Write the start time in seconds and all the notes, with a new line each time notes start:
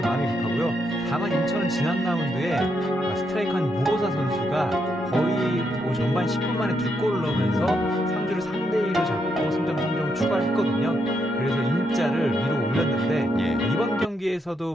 Already playing: A#5
0.03 A#2 F3 A#3 C#4 F4 A#4 F5
0.47 A#3 C#4 F4 A#4
0.90 A#3 C#4 F4 A#4
1.30 A#2 F3 A#3 C#4 F4 A#4 C#5
1.75 A#3 C#4 F4 A#4
2.17 A#3 C#4 F4 A#4
2.51 F5
2.57 C#3 F#3 G#3 C#4 F#4 G#4 F#5
3.02 C#4 F#4 G#4
3.44 F#3 C#4 F#4 G#4
3.85 C#3 F#3 G#3 C#4 F#4 G#4 G#5
4.30 F#3 C#4 F#4 G#4
4.72 C#4 F4 F#4 G#4 F5
5.13 B2 D#3 G#3 A#3 B3 D#4 G#4 A#4 D#5
5.57 A#3 B3 D#4 G#4
5.99 A#3 B3 D#4 G#4
6.41 B2 D#3 A#3 B3 D#4 G#4
6.84 A#3 B3 D#4 G#4
7.26 A#3 B3 D#4 G#4
7.67 D#3 F#3 A#3 D#4 F#4 A#4 F#5
8.10 D#4 F#4 A#4
8.52 F#3 D#4 F#4 A#4
8.95 D#3 F#3 D#4 F4 F#4 A#4 F5
9.36 F#3 D#4 F#4 A#4 D#5
9.77 D#4 F#4 A#4 D#5
10.20 A#2 G#3 A#3 C#4 F4 G#4 A#4 C#5
10.64 C#4 F4 G#4
11.06 A#3 C#4 F4 G#4
11.48 A#3 C#4 F4 G#4
11.90 A#3 C#4 F4 G#4
12.32 C#4 F4 G#4
12.74 A#2 G#3 A#3 C#4 F4 G#4 A#4
13.59 A#3 C#4 F4 G#4
14.01 A2 E3 G3 C#4 G4 A4